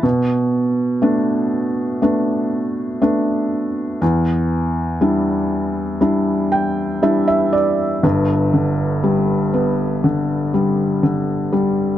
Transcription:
X:1
M:4/4
L:1/16
Q:1/4=60
K:Glyd
V:1 name="Felt piano"
z16 | z8 z2 g2 e e d2 | z16 |]
V:2 name="Felt piano"
B,,4 [A,B,D]4 [A,B,D]4 [A,B,D]4 | E,,4 [G,DE]4 [G,DE]4 [G,DE]4 | [G,,,G,,]2 D,2 G,2 B,2 D,2 G,2 D,2 G,2 |]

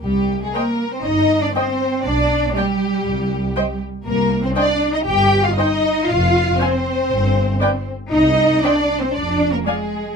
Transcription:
X:1
M:4/4
L:1/16
Q:1/4=118
K:Cm
V:1 name="Violin section"
z4 g4 z4 g4 | z4 g4 z4 g4 | z4 g4 z4 g4 | z4 a4 z4 g4 |
z4 g4 z4 a4 |]
V:2 name="Viola section"
z4 [ce]4 z4 [ce]4 | z4 d4 z4 [ce]4 | z4 [ce]4 z4 [ce]4 | z4 [cf]4 z4 [=Bd]4 |
z4 [ce]4 z4 [df]4 |]
V:3 name="Violin section"
G3 A B3 c e3 d c4 | d4 G8- G2 z2 | B3 c d3 e g3 f e4 | f4 c8- c2 z2 |
e4 d3 c d3 B A4 |]
V:4 name="Cello section"
G,3 A, B,3 C E3 D C4 | D4 G,8- G,2 z2 | B,3 C D3 E G3 F E4 | F4 C8- C2 z2 |
E4 D3 C D3 B, A,4 |]
V:5 name="Double bass section" clef=bass
C,,4 z4 G,,,4 z4 | =B,,,4 z4 C,,4 z4 | C,,4 z4 G,,,4 z4 | F,,,4 z4 G,,,4 z4 |
C,,4 z4 F,,,4 z4 |]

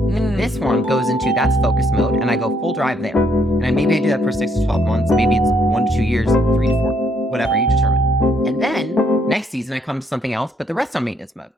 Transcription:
X:1
M:4/4
L:1/16
Q:"Swing 16ths" 1/4=77
K:Ador
V:1 name="Vibraphone"
z4 a2 g8 z2 | z4 e4 e2 f4 z2 | z2 e4 g4 z6 |]
V:2 name="Reed electric piano"
[A,CEGB]3 [A,CEGB]6- [A,CEGB] [A,CEGB]6 | [^G,DEFB]3 [G,DEFB]6- [G,DEFB] [G,DEFB]6 | [A,CEGBc]8 z2 [A,CEGc]4 [A,CEGc]2 |]
V:3 name="Fingered electric bass" clef=bass
A,,,3 z4 C,,4 z4 z | E,,,3 z4 ^G,,, E,,2 E,,,2 F,,, z E,,,2 | A,,,3 z4 C,,4 z4 z |]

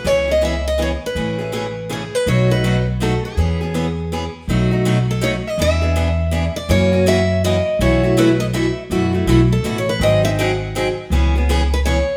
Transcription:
X:1
M:3/4
L:1/16
Q:"Swing" 1/4=163
K:Bmix
V:1 name="Steel-string acoustic guitar"
c2 d2 e2 d2 c2 B2- | B8 G2 B2 | c2 B4 z2 A2 G2- | G8- G2 z2 |
z6 A2 c2 d2 | e8- e2 =d2 | c4 e4 d4 | c4 B2 d2 e3 z |
z6 A2- (3A2 c2 B2 | d2 e2 f4 z4 | z6 B2 c4 |]
V:2 name="Steel-string acoustic guitar"
[C,E,B,CG]2 [B,CG]2 [C,E,B,CG] z3 [C,E,B,CG] z3 | [C,E,A,CG]2 [A,CG]2 [C,E,A,CG] z3 [C,E,A,CG] z3 | [B,,F,A,DF]2 [A,DF]2 [B,,F,A,DF] z3 [B,,F,A,DF] z3 | [E,B,CG]2 [B,CG]2 [E,B,CG] z3 [E,B,CG] z3 |
[B,,F,A,DF]2 [A,DF]2 [B,,F,A,DF] z3 [B,,F,A,DF] z3 | [E,B,=DG]2 [B,DG]2 [E,B,DG] z3 [E,B,DG] z3 | [C,E,^A,CF]2 [A,CF]2 [C,E,A,CF] z3 [C,E,A,CF] z3 | [B,,E,A,EF]2 [A,EF]2 [B,,E,A,EF] z3 [B,,E,A,EF] z3 |
[B,,E,A,EF]2 [A,EF]2 [B,,E,A,EF] z3 [B,,E,A,EF] z3 | [D,F,^B,DG]2 [B,DG]2 [D,F,B,DG] z3 [D,F,B,DG] z3 | [C,E,B,CG]2 [B,CG]2 [C,E,B,CG] z3 [C,E,B,CG] z3 |]
V:3 name="Upright bass" clef=bass
C,,12 | A,,,12 | B,,,12 | E,,12 |
B,,,12 | E,,12 | F,,12 | B,,,12 |
F,,4 B,,,4 A,,,4 | G,,,12 | C,,12 |]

